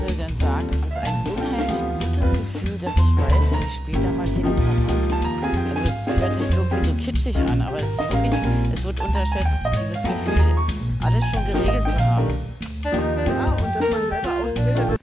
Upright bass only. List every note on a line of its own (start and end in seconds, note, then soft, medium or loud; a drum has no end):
0.08 0.18 D2 medium
0.18 0.28 C2 medium
0.28 0.39 A#1 medium
0.39 0.71 D#2 medium
0.71 1.02 D2 medium
1.03 1.14 B1 medium
1.14 1.24 A1 medium
1.25 1.35 F1 medium
1.36 1.68 C2 medium
1.69 1.99 D2 medium
2.00 2.31 E2 loud
2.32 2.63 G2 medium
2.64 2.95 F2 loud
2.96 3.27 E2 loud
3.28 3.59 D2 medium
3.60 3.92 C2 loud
3.93 4.12 G#1 loud
4.12 muted upright bass stroke soft
4.24 4.56 G1 medium
4.57 4.88 A#1 medium
4.89 5.20 C#2 medium
5.21 5.52 D#2 medium
5.52 5.84 F2 medium
5.85 6.16 G#2 medium
6.17 6.49 G2 medium
6.49 6.81 F2 medium
6.82 7.13 D#2 medium
7.14 7.45 C2 loud
7.46 7.66 A#1 medium
7.67 muted upright bass stroke soft
7.78 7.98 G#1 medium
7.99 muted upright bass stroke soft
8.10 8.42 A1 medium
8.42 8.74 A#1 medium
8.75 9.07 C2 medium
9.08 9.39 C#2 medium
9.40 9.51 D#2 medium
9.51 9.60 C#2 medium
9.61 9.71 A#1 medium
9.72 10.03 G#2 loud
10.04 10.35 F2 medium
10.36 10.68 D#2 loud
10.68 10.79 C#2 medium
10.79 10.89 A#1 medium
10.89 11.00 G#1 medium
11.01 11.32 A#1 medium
11.33 11.64 G1 medium
11.64 11.95 G#1 loud
11.96 12.28 A#1 loud
12.28 12.48 C2 medium
12.49 muted upright bass stroke soft
12.61 12.92 D2 medium
12.93 13.25 D#2 medium
13.26 13.57 G2 medium
13.59 13.90 F2 medium
13.91 14.10 D#2 medium
14.11 muted upright bass stroke soft
14.23 14.54 C2 loud
14.56 14.87 A#1 loud
14.87 14.96 A1 medium